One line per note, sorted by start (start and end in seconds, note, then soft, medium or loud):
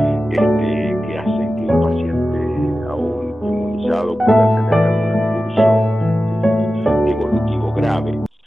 0.00 1.67 D2 soft
0.00 1.23 A2 soft
0.00 1.67 D3 soft
0.00 0.37 A4 soft
0.00 0.38 D5 soft
0.00 0.40 E5 medium
0.00 1.73 F#5 medium
0.38 1.24 A3 soft
0.38 1.67 F#4 soft
0.38 1.68 A4 soft
0.38 1.74 D5 medium
0.83 1.67 F#3 soft
1.25 1.68 A3 soft
1.69 4.23 E2 soft
1.69 3.38 G#4 soft
1.69 3.36 C#5 medium
2.13 3.80 B2 soft
2.55 4.23 D3 soft
2.98 3.82 B3 soft
3.41 4.25 G#3 soft
3.84 4.26 B3 soft
4.20 4.27 F#5 medium
4.27 5.53 A2 medium
4.27 4.70 A4 medium
4.27 4.73 E5 medium
4.70 5.54 E3 soft
4.70 5.54 A4 soft
4.70 5.54 D5 medium
5.14 5.56 A3 soft
5.57 6.84 A2 soft
5.57 6.84 A4 medium
5.57 6.42 C#5 medium
5.57 6.46 E5 medium
6.01 6.85 E3 soft
6.43 6.86 A3 soft
6.43 6.89 C#5 medium
6.86 8.26 D2 soft
6.86 8.26 F#4 soft
6.86 8.26 A4 soft
6.86 8.26 D5 medium
7.32 8.26 A2 soft
7.76 8.26 D3 soft
8.22 8.26 A3 soft